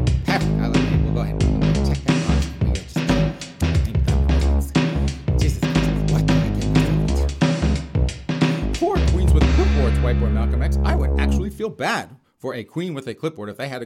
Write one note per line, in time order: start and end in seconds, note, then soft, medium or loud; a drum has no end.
0.07 kick loud
0.07 closed hi-hat medium
0.28 snare medium
0.41 1.05 G#1 medium
0.41 closed hi-hat medium
0.74 snare loud
0.74 closed hi-hat medium
0.94 kick medium
1.08 1.25 G#1 medium
1.28 1.72 G#1 loud
1.41 kick loud
1.41 closed hi-hat medium
1.62 snare soft
1.75 1.92 C#2 medium
1.75 closed hi-hat medium
1.95 closed hi-hat soft
2.08 snare loud
2.08 open hi-hat medium
2.28 2.40 C#2 medium
2.28 snare soft
2.42 closed hi-hat medium
2.61 2.73 B1 medium
2.61 kick medium
2.75 closed hi-hat medium
2.96 snare soft
3.08 3.25 G#1 loud
3.08 snare loud
3.08 closed hi-hat medium
3.41 closed hi-hat medium
3.61 3.73 E2 medium
3.61 snare soft
3.75 kick medium
3.75 closed hi-hat medium
3.95 kick loud
4.08 4.38 C#2 medium
4.08 kick loud
4.08 closed hi-hat medium
4.29 snare soft
4.41 4.59 C#2 loud
4.41 closed hi-hat medium
4.75 snare loud
4.75 closed hi-hat medium
4.95 5.06 C#2 medium
5.08 closed hi-hat medium
5.28 5.40 B1 medium
5.28 kick loud
5.41 kick loud
5.41 closed hi-hat medium
5.62 snare medium
5.75 6.39 G#1 medium
5.75 snare loud
5.75 closed hi-hat medium
6.08 closed hi-hat medium
6.28 snare loud
6.28 closed hi-hat medium
6.42 6.59 G#1 medium
6.62 7.05 G#1 loud
6.62 closed hi-hat medium
6.75 snare loud
6.75 closed hi-hat medium
7.08 7.25 C#2 medium
7.08 closed hi-hat medium
7.29 closed hi-hat soft
7.41 snare loud
7.41 open hi-hat medium
7.61 7.73 C#2 medium
7.61 snare medium
7.76 closed hi-hat medium
7.95 8.07 B1 medium
7.95 kick loud
8.09 closed hi-hat medium
8.29 snare soft
8.41 snare loud
8.41 closed hi-hat medium
8.62 8.73 G#1 medium
8.74 closed hi-hat medium
8.95 9.39 C#2 loud
8.95 snare soft
9.08 kick medium
9.08 closed hi-hat medium
9.28 kick loud
9.41 11.37 C#2 medium
9.41 snare loud
9.41 floor tom loud
9.41 crash medium